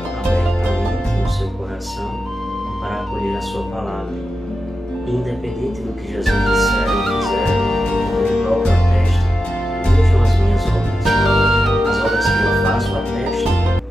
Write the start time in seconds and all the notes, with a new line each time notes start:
Already playing: C3 A3 F4 A4 C5 A5
0.03 C4 F4 A4 C6
0.24 F1 F3 C4 F4 A4 C5
0.46 F5
0.64 F3 C4 F4 A4 C5
0.85 C4 F4 A4 A5
1.04 A1 F3 C4 F4 A4
1.25 G1 C6
1.45 G2 A#4
1.66 D4
1.86 A#4 A#5
2.05 G3
2.26 G4 C6
2.47 D4
2.66 G2 A#4
2.87 D4
3.07 A#4 A#5
3.27 G3
3.47 G4
3.67 D4
3.87 F3 A4
4.08 C4
4.28 A4
4.47 A3
4.68 F4
4.88 C4
5.06 F3 A4
5.27 C4
5.47 A4
5.66 A3
5.87 F4
6.07 C4
6.26 G1 G2 D3 G3 A#3 D4 G4 A#4 G6 A6
6.46 A#4 F6
6.65 G3 A#3 D4 A#4
6.86 G3 A#3 D4 G4 A#4 D#6
7.05 G3 A#3 D4 G4 A#4 F6
7.10 D6
7.26 D4 A#5
7.45 G1 G2 D3 G3 A#3 D4 A#4
7.86 G3 A#3 D4 A#4
8.25 G3 A#3 D4 A#4
8.65 F1 C3 F3 A3 C4 F4 A4
9.05 F3 C4 F4 A4
9.44 F3 C4 F4 A4
9.84 F1 F3 C4 F4 A4
10.25 F3 C4 F4 A4
10.65 A1 F3 C4 F4 A4
10.84 G1 C4 F4 A4
11.05 G1 G2 D3 G3 A#3 D4 G4 A#4 G6
11.26 A#4 D5 F6
11.45 G3 A#3 D4 A#4
11.65 G4 G5 D#6
11.84 G3 A#3 D4 A#4 F6
12.05 A#4 A#5 F#6
12.21 G6
12.25 G1 G2 D3 G3 A#3 D4 A#4
12.46 D5
12.65 G3 A#3 D4 A#4
12.86 G5
13.05 G3 A#3 D4 A#4
13.26 A#5
13.45 F1 C3 F3 A3 C4 F4 A4
13.66 C5